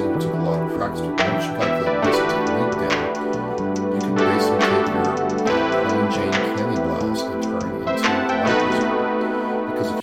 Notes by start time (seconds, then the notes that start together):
Already playing: E3 D4 E4 F#4 G4 A4 B4 D5
0.15 E3, kick
0.33 E3
0.76 E2, kick
1.19 F#2 E5 G5, cross-stick, clap
1.61 E2 B4 E5, kick, clap
1.86 D2 B4 D5
1.92 D5
2.02 G1 G3 A3 D4 F#4 G4 B4 F#5, kick, closed hi-hat
2.07 A4
2.13 B4
2.29 closed hi-hat
2.47 closed hi-hat
2.72 A1, kick, closed hi-hat
2.90 clap, closed hi-hat
3.15 closed hi-hat
3.33 B1, closed hi-hat
3.58 G2, kick, closed hi-hat
3.76 closed hi-hat
4.00 closed hi-hat
4.16 A3 D4 F#4 G4, closed hi-hat
4.21 A4
4.59 A3 D4 F#4 G4, cross-stick, clap, closed hi-hat
4.64 A4
4.86 G1, kick, closed hi-hat
5.04 G1, closed hi-hat
5.17 closed hi-hat
5.29 closed hi-hat
5.38 closed hi-hat
5.45 A1 A3 C4 E4 G4, kick, closed hi-hat
5.50 B4
5.72 closed hi-hat
5.89 closed hi-hat
6.15 C2, kick, closed hi-hat
6.32 clap, closed hi-hat
6.58 closed hi-hat
6.76 E2, closed hi-hat
7.00 A2, kick, closed hi-hat
7.19 closed hi-hat
7.43 A1, closed hi-hat
7.61 A1, kick, closed hi-hat
7.87 C5 E5
8.04 F#5 A5, cross-stick, clap, closed hi-hat
8.29 E5 G5, closed hi-hat
8.45 B1 A3 B3 D#4 F#4, kick, closed hi-hat, open hi-hat
8.49 B4
8.60 closed hi-hat
8.72 closed hi-hat
8.81 closed hi-hat